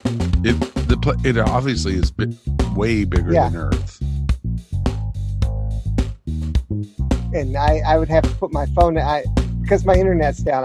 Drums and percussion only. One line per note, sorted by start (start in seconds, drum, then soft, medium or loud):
0.05 snare loud
0.20 snare medium
0.33 kick loud
0.49 snare medium
0.62 snare loud
0.76 snare loud
0.90 kick loud
0.90 closed hi-hat medium
1.19 open hi-hat medium
1.34 closed hi-hat soft
1.46 kick loud
1.46 snare medium
1.46 closed hi-hat medium
1.74 open hi-hat medium
1.89 snare soft
1.89 closed hi-hat soft
2.03 kick loud
2.03 closed hi-hat medium
2.31 open hi-hat medium
2.47 closed hi-hat soft
2.59 kick loud
2.59 snare loud
2.59 closed hi-hat medium
2.88 open hi-hat medium
3.02 closed hi-hat medium
3.16 kick loud
3.16 closed hi-hat medium
3.45 open hi-hat medium
3.60 closed hi-hat soft
3.72 kick loud
3.72 snare loud
3.72 closed hi-hat medium
4.01 open hi-hat medium
4.16 closed hi-hat soft
4.29 kick loud
4.29 closed hi-hat medium
4.58 open hi-hat medium
4.73 closed hi-hat soft
4.86 kick loud
4.86 snare loud
4.86 closed hi-hat medium
5.14 open hi-hat medium
5.29 closed hi-hat medium
5.42 kick loud
5.42 closed hi-hat medium
5.71 open hi-hat medium
5.85 closed hi-hat soft
5.98 kick loud
5.98 snare loud
5.98 closed hi-hat medium
6.27 open hi-hat medium
6.41 snare soft
6.41 closed hi-hat soft
6.55 kick loud
6.55 closed hi-hat medium
6.83 open hi-hat medium
6.98 closed hi-hat soft
7.11 kick loud
7.11 snare loud
7.11 closed hi-hat medium
7.40 open hi-hat medium
7.54 closed hi-hat medium
7.67 kick loud
7.67 closed hi-hat medium
7.96 open hi-hat medium
8.10 closed hi-hat soft
8.24 kick loud
8.24 snare loud
8.24 closed hi-hat medium
8.53 open hi-hat medium
8.66 closed hi-hat soft
8.80 kick loud
8.80 closed hi-hat medium
9.09 open hi-hat medium
9.24 closed hi-hat soft
9.37 kick loud
9.37 snare loud
9.37 closed hi-hat medium
9.66 open hi-hat medium
9.81 closed hi-hat medium
9.94 kick loud
9.94 closed hi-hat medium
10.22 open hi-hat medium
10.37 closed hi-hat soft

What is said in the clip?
It the pla- it obviously is bi- way bigger Yeah. than Earth. And I, I would have to put my phone I because my internet's down.